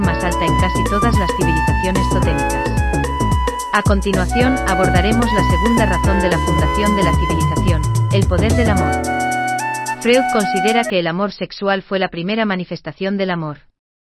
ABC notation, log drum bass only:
X:1
M:4/4
L:1/16
Q:"Swing 16ths" 1/4=110
K:Bdor
V:1 name="Log drum bass" clef=bass
B,,,3 B,,,2 A,,,2 B,,,3 B,,,2 A,,,2 B,,, B,,, | A,,,3 A,,,2 C,,2 G,,, z6 B,,,2 | B,,,3 B,,,2 A,,,2 B,,,3 B,,,2 D,,2 D,, D,, | C,,3 C,,2 E,,2 G,,, z4 z C,, B,,, C,, |
z16 |]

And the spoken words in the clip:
más alta en casi todas las civilizaciones totémicas. A continuación, abordaremos la segunda razón de la fundación de la civilización, el poder del amor. Freud considera que el amor sexual fue la primera manifestación del amor.